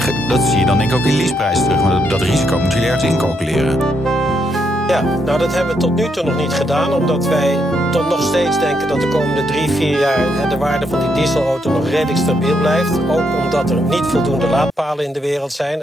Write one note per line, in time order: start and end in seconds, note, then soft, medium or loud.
0.00 0.29 A#1 medium
0.00 0.29 A#2 medium
0.00 0.28 D3 medium
0.00 0.28 A#3 medium
0.00 0.29 C4 medium
0.00 0.30 F4 medium
0.00 0.33 A5 medium
0.30 1.02 B1 medium
0.30 1.02 B2 medium
0.30 1.01 D3 medium
0.30 1.02 G3 medium
0.30 1.02 B3 medium
0.30 1.03 G4 medium
0.30 0.82 G5 medium
0.80 1.32 A5 medium
1.05 1.26 B1 medium
1.05 1.26 B2 medium
1.05 1.26 D3 medium
1.05 1.26 G3 medium
1.05 1.26 B3 medium
1.05 1.26 G4 medium
1.31 2.07 G5 medium
1.53 2.25 B1 medium
1.53 2.25 B2 medium
1.53 2.24 D3 medium
1.53 2.25 G3 medium
1.53 2.26 B3 medium
1.53 2.26 G4 medium
2.05 2.29 F5 medium
2.27 2.99 C2 medium
2.27 2.99 C3 medium
2.27 2.98 E3 medium
2.27 2.99 G3 medium
2.27 3.00 C4 medium
2.27 4.00 E5 medium
2.31 3.00 G4 medium
3.03 3.24 G1 medium
3.03 3.24 G2 medium
3.03 3.24 E3 medium
3.03 3.24 G3 medium
3.03 3.24 C4 medium
3.03 3.24 G4 medium
3.51 4.24 C2 medium
3.51 4.24 C3 medium
3.51 4.23 E3 medium
3.51 4.24 G3 medium
3.51 4.25 C4 medium
3.51 4.25 G4 medium
3.80 3.91 D4 medium
3.80 3.91 D5 medium
4.05 4.50 C4 medium
4.05 4.55 C5 medium
4.26 4.99 F2 medium
4.26 4.98 C3 medium
4.26 4.99 F3 medium
4.26 4.99 G#3 soft
4.26 4.99 F4 medium
4.54 5.00 G#4 medium
4.54 5.04 G#5 medium
5.00 5.72 C2 medium
5.00 5.72 C3 medium
5.00 5.72 F3 soft
5.00 5.73 G#3 medium
5.00 5.73 F4 medium
5.04 5.15 G4 soft
5.04 5.15 G5 medium
5.29 5.74 F4 soft
5.29 5.74 F5 medium
5.76 5.97 F2 medium
5.76 5.97 C3 medium
5.76 5.97 F3 medium
5.76 5.97 G#3 medium
5.76 5.97 F4 medium
6.03 6.14 D#4 soft
6.03 6.14 D#5 medium
6.23 6.95 F2 medium
6.23 6.95 C#3 medium
6.23 6.96 F3 medium
6.23 6.96 A#3 soft
6.23 6.52 F5 medium
6.27 6.97 F4 medium
6.27 6.50 F4 medium
6.51 6.63 C#4 soft
6.51 6.62 C#5 medium
6.75 6.99 C#4 medium
6.75 6.98 C#5 medium
6.97 7.68 F2 medium
6.97 7.68 C#3 medium
6.97 7.68 F3 medium
6.97 7.69 A#3 medium
6.97 7.69 F4 medium
6.97 7.11 C5 medium
7.01 7.12 C4 soft
7.24 7.70 C#4 medium
7.24 7.74 C#5 medium
7.72 7.93 F2 medium
7.72 7.93 C#3 medium
7.72 7.93 F3 medium
7.72 7.93 A#3 medium
7.72 7.93 F4 medium
7.72 7.96 F4 medium
7.72 7.95 F5 medium
7.97 8.43 D4 medium
7.97 8.42 D5 medium
8.18 8.91 G1 medium
8.18 8.91 G2 medium
8.18 8.90 D3 medium
8.18 8.90 G3 soft
8.18 8.91 B3 medium
8.22 8.92 G4 medium
8.45 8.92 G4 medium
8.45 8.91 G5 medium
8.92 9.64 D2 medium
8.92 9.64 D3 medium
8.92 9.64 G3 medium
8.92 9.64 B3 medium
8.92 9.18 B5 medium
8.96 9.65 G4 medium
8.96 9.18 B4 medium
9.19 9.65 A4 medium
9.19 9.65 A5 medium
9.67 9.88 G1 medium
9.67 9.88 G2 medium
9.67 9.88 D3 medium
9.67 9.88 G3 soft
9.67 9.88 B3 medium
9.67 9.88 G4 medium
9.93 10.39 G#4 medium
9.93 10.44 G#5 medium
10.15 10.87 C2 medium
10.15 10.87 C3 medium
10.15 10.87 F3 medium
10.15 10.88 G#3 medium
10.15 10.88 F4 medium
10.43 10.54 G4 medium
10.43 10.54 G5 medium
10.68 10.79 F4 medium
10.68 10.80 F5 medium
10.90 11.12 C2 medium
10.90 11.12 C3 medium
10.90 11.12 F3 soft
10.90 11.12 G#3 soft
10.90 11.63 E4 medium
10.90 11.12 F4 medium
10.90 11.63 E5 medium
11.15 11.36 C2 medium
11.15 11.37 C3 medium
11.15 11.36 E3 medium
11.15 11.37 G3 soft
11.15 11.37 E4 medium
11.65 11.87 G1 medium
11.65 11.87 G2 medium
11.65 11.86 C3 soft
11.65 11.87 E3 soft
11.65 11.87 G3 medium
11.65 11.78 C#4 soft
11.65 11.87 E4 medium
11.65 11.79 C#5 medium
11.93 12.03 D2 soft
11.93 12.38 C4 medium
11.93 12.38 C5 medium
12.03 12.09 D#2 soft
12.09 12.16 E2 medium
12.14 12.87 F2 medium
12.14 12.86 C3 soft
12.14 12.87 F3 medium
12.14 12.87 G#3 medium
12.18 12.88 F4 medium
12.43 12.88 G#4 medium
12.43 12.93 G#5 medium
12.88 13.61 C2 medium
12.88 12.90 C3 medium
12.88 13.61 C3 medium
12.88 13.61 F3 soft
12.88 13.62 G#3 medium
12.88 13.15 G4 soft
12.93 13.62 F4 medium
12.93 13.15 G5 medium
13.17 13.62 F4 medium
13.17 13.62 F5 medium
13.64 13.85 F2 medium
13.64 13.85 C3 medium
13.64 13.85 F3 medium
13.64 13.85 G#3 soft
13.64 13.85 F4 medium
13.90 14.13 D#4 medium
13.90 14.13 D#5 medium
13.95 14.02 G1 soft
14.02 14.08 G#1 soft
14.07 14.14 A1 medium
14.12 14.70 A#1 medium
14.12 14.70 A#2 medium
14.12 14.70 C#3 medium
14.12 14.70 F3 medium
14.12 14.70 A#3 soft
14.12 14.26 F5 medium
14.16 14.26 F4 medium
14.16 14.70 F4 medium
14.39 14.70 C#4 medium
14.39 14.70 C#5 medium